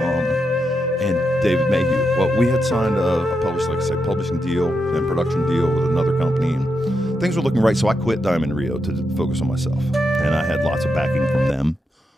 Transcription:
0, 0, Header, 1, 4, 480
1, 0, Start_track
1, 0, Key_signature, -1, "major"
1, 0, Tempo, 500000
1, 11048, End_track
2, 0, Start_track
2, 0, Title_t, "Native American-style wooden flute"
2, 0, Program_c, 0, 77
2, 0, Note_on_c, 0, 72, 83
2, 931, Note_off_c, 0, 72, 0
2, 939, Note_on_c, 0, 72, 89
2, 2606, Note_on_c, 0, 69, 81
2, 2620, Note_off_c, 0, 72, 0
2, 4167, Note_off_c, 0, 69, 0
2, 4364, Note_on_c, 0, 69, 46
2, 4450, Note_on_c, 0, 67, 66
2, 4465, Note_off_c, 0, 69, 0
2, 5034, Note_off_c, 0, 67, 0
2, 5039, Note_on_c, 0, 69, 69
2, 6590, Note_off_c, 0, 69, 0
2, 9538, Note_on_c, 0, 74, 90
2, 10234, Note_off_c, 0, 74, 0
2, 10234, Note_on_c, 0, 74, 59
2, 10279, Note_on_c, 0, 72, 84
2, 10294, Note_off_c, 0, 74, 0
2, 11048, Note_off_c, 0, 72, 0
2, 11048, End_track
3, 0, Start_track
3, 0, Title_t, "Singing bowl"
3, 0, Program_c, 1, 14
3, 6593, Note_on_c, 1, 55, 60
3, 11048, Note_off_c, 1, 55, 0
3, 11048, End_track
4, 0, Start_track
4, 0, Title_t, "Ambient pad"
4, 0, Program_c, 2, 92
4, 0, Note_on_c, 2, 41, 66
4, 0, Note_on_c, 2, 48, 70
4, 11048, Note_off_c, 2, 41, 0
4, 11048, Note_off_c, 2, 48, 0
4, 11048, End_track
0, 0, End_of_file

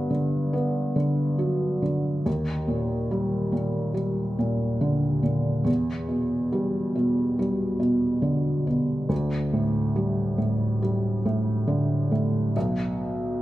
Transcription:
0, 0, Header, 1, 2, 480
1, 0, Start_track
1, 0, Tempo, 857143
1, 1269, Time_signature, 4, 2, 24, 8
1, 7511, End_track
2, 0, Start_track
2, 0, Title_t, "Felt piano"
2, 0, Program_c, 0, 0
2, 0, Control_c, 0, 64, 127
2, 0, Note_on_c, 0, 43, 47
2, 0, Note_on_c, 0, 50, 35
2, 0, Note_on_c, 0, 59, 43
2, 58, Note_off_c, 0, 50, 0
2, 58, Note_on_c, 0, 50, 44
2, 290, Note_off_c, 0, 59, 0
2, 298, Note_on_c, 0, 59, 45
2, 528, Note_off_c, 0, 50, 0
2, 536, Note_on_c, 0, 50, 44
2, 776, Note_on_c, 0, 54, 42
2, 1012, Note_off_c, 0, 50, 0
2, 1021, Note_on_c, 0, 50, 40
2, 1240, Note_off_c, 0, 59, 0
2, 1242, Note_off_c, 0, 43, 0
2, 1247, Note_off_c, 0, 54, 0
2, 1257, Note_off_c, 0, 50, 0
2, 1264, Note_on_c, 0, 39, 53
2, 1277, Control_c, 0, 64, 0
2, 1360, Control_c, 0, 64, 127
2, 1499, Note_on_c, 0, 46, 40
2, 1742, Note_on_c, 0, 55, 48
2, 1964, Note_off_c, 0, 46, 0
2, 1972, Note_on_c, 0, 46, 43
2, 2199, Note_off_c, 0, 55, 0
2, 2208, Note_on_c, 0, 55, 43
2, 2449, Note_off_c, 0, 46, 0
2, 2457, Note_on_c, 0, 46, 46
2, 2693, Note_on_c, 0, 50, 49
2, 2920, Note_off_c, 0, 46, 0
2, 2928, Note_on_c, 0, 46, 43
2, 3151, Note_off_c, 0, 55, 0
2, 3157, Note_off_c, 0, 39, 0
2, 3160, Note_on_c, 0, 40, 55
2, 3162, Note_off_c, 0, 50, 0
2, 3167, Note_off_c, 0, 46, 0
2, 3189, Control_c, 0, 64, 0
2, 3293, Control_c, 0, 64, 127
2, 3408, Note_on_c, 0, 47, 39
2, 3653, Note_on_c, 0, 55, 47
2, 3886, Note_off_c, 0, 47, 0
2, 3894, Note_on_c, 0, 47, 48
2, 4130, Note_off_c, 0, 55, 0
2, 4138, Note_on_c, 0, 55, 48
2, 4357, Note_off_c, 0, 47, 0
2, 4365, Note_on_c, 0, 47, 48
2, 4603, Note_on_c, 0, 50, 44
2, 4847, Note_off_c, 0, 47, 0
2, 4856, Note_on_c, 0, 47, 44
2, 5069, Note_off_c, 0, 40, 0
2, 5078, Note_off_c, 0, 50, 0
2, 5079, Note_off_c, 0, 55, 0
2, 5091, Note_on_c, 0, 38, 51
2, 5092, Note_off_c, 0, 47, 0
2, 5110, Control_c, 0, 64, 0
2, 5198, Control_c, 0, 64, 127
2, 5338, Note_on_c, 0, 45, 42
2, 5577, Note_on_c, 0, 55, 44
2, 5804, Note_off_c, 0, 45, 0
2, 5812, Note_on_c, 0, 45, 40
2, 6053, Note_off_c, 0, 55, 0
2, 6061, Note_on_c, 0, 55, 46
2, 6294, Note_off_c, 0, 45, 0
2, 6303, Note_on_c, 0, 45, 41
2, 6538, Note_on_c, 0, 50, 48
2, 6776, Note_off_c, 0, 45, 0
2, 6785, Note_on_c, 0, 45, 40
2, 7002, Note_off_c, 0, 38, 0
2, 7006, Note_off_c, 0, 55, 0
2, 7011, Note_off_c, 0, 50, 0
2, 7020, Note_off_c, 0, 45, 0
2, 7035, Note_on_c, 0, 35, 55
2, 7036, Note_on_c, 0, 47, 63
2, 7038, Control_c, 0, 64, 0
2, 7133, Control_c, 0, 64, 127
2, 7511, Note_off_c, 0, 35, 0
2, 7511, Note_off_c, 0, 47, 0
2, 7511, End_track
0, 0, End_of_file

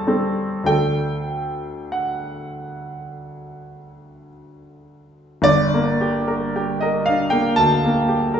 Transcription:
0, 0, Header, 1, 2, 480
1, 0, Start_track
1, 0, Key_signature, -2, "minor"
1, 0, Tempo, 1229508
1, 271, Time_signature, 4, 2, 24, 8
1, 1233, Tempo, 1151631
1, 2193, Tempo, 1088929
1, 2673, Tempo, 1018676
1, 3542, End_track
2, 0, Start_track
2, 0, Title_t, "Grand piano"
2, 0, Program_c, 0, 0
2, 0, Control_c, 0, 64, 127
2, 0, Note_on_c, 0, 39, 62
2, 0, Note_on_c, 0, 55, 43
2, 0, Note_on_c, 0, 60, 45
2, 0, Note_on_c, 0, 69, 48
2, 0, Note_on_c, 0, 81, 78
2, 0, Note_on_c, 0, 84, 100
2, 27, Note_off_c, 0, 55, 0
2, 27, Note_on_c, 0, 55, 48
2, 30, Note_off_c, 0, 60, 0
2, 30, Note_off_c, 0, 69, 0
2, 30, Note_on_c, 0, 60, 49
2, 30, Note_on_c, 0, 69, 48
2, 248, Note_on_c, 0, 38, 50
2, 251, Note_on_c, 0, 57, 43
2, 253, Note_off_c, 0, 55, 0
2, 254, Note_off_c, 0, 60, 0
2, 255, Note_off_c, 0, 69, 0
2, 259, Note_on_c, 0, 62, 41
2, 259, Note_on_c, 0, 79, 85
2, 263, Note_on_c, 0, 69, 41
2, 265, Note_off_c, 0, 81, 0
2, 278, Control_c, 0, 64, 0
2, 279, Note_off_c, 0, 84, 0
2, 283, Note_off_c, 0, 39, 0
2, 350, Control_c, 0, 64, 127
2, 749, Note_on_c, 0, 78, 59
2, 756, Note_off_c, 0, 79, 0
2, 1706, Note_off_c, 0, 78, 0
2, 2164, Note_off_c, 0, 38, 0
2, 2166, Note_off_c, 0, 57, 0
2, 2170, Note_off_c, 0, 62, 0
2, 2172, Note_off_c, 0, 69, 0
2, 2175, Note_on_c, 0, 31, 69
2, 2182, Note_on_c, 0, 74, 105
2, 2202, Control_c, 0, 64, 0
2, 2282, Control_c, 0, 64, 127
2, 2317, Note_on_c, 0, 58, 59
2, 2435, Note_on_c, 0, 67, 66
2, 2508, Note_off_c, 0, 58, 0
2, 2552, Note_on_c, 0, 70, 58
2, 2626, Note_off_c, 0, 67, 0
2, 2677, Note_on_c, 0, 67, 60
2, 2746, Note_off_c, 0, 70, 0
2, 2791, Note_off_c, 0, 74, 0
2, 2793, Note_on_c, 0, 75, 72
2, 2802, Note_on_c, 0, 70, 57
2, 2872, Note_off_c, 0, 67, 0
2, 2911, Note_on_c, 0, 77, 88
2, 2917, Note_off_c, 0, 75, 0
2, 2924, Note_on_c, 0, 62, 55
2, 2993, Note_off_c, 0, 70, 0
2, 3027, Note_on_c, 0, 79, 86
2, 3034, Note_off_c, 0, 77, 0
2, 3036, Note_on_c, 0, 58, 53
2, 3112, Note_off_c, 0, 62, 0
2, 3127, Note_off_c, 0, 31, 0
2, 3150, Note_on_c, 0, 81, 99
2, 3151, Note_off_c, 0, 79, 0
2, 3159, Note_on_c, 0, 38, 52
2, 3226, Note_off_c, 0, 58, 0
2, 3283, Note_on_c, 0, 58, 58
2, 3347, Note_off_c, 0, 38, 0
2, 3397, Note_on_c, 0, 67, 59
2, 3469, Note_off_c, 0, 58, 0
2, 3516, Note_on_c, 0, 70, 59
2, 3542, Note_off_c, 0, 67, 0
2, 3542, Note_off_c, 0, 70, 0
2, 3542, Note_off_c, 0, 81, 0
2, 3542, End_track
0, 0, End_of_file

